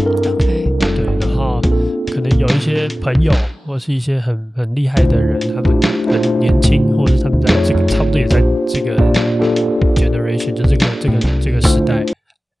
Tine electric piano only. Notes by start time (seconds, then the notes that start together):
Already playing: G3 C4 A#4
0.00 D4 E4 A4
0.06 A#4
0.80 G3 C4 D#4 F4 A4
1.63 A#3 C4 D4 F4 G#4
1.72 A4
4.96 A3 D4 E4 F4 C5
5.65 A3 D4 E4 F4 G4
6.06 A3 D4 E4 F4 C5
7.46 A3 D#4 F4 G#4 C5
7.55 C#5
8.30 A#3 D4 F4 G4 C5
8.98 A#3 D4 F4 G4 D5
9.39 A#3 D4 F4 G4 A4
11.64 A3 D4 E4 F4 C5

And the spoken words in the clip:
OK，对，然后 可能有一些朋友或是一些很很厉害的人，他们很年轻，或者是他们在这个差不多也在这个 generation，就这个这个这个时代，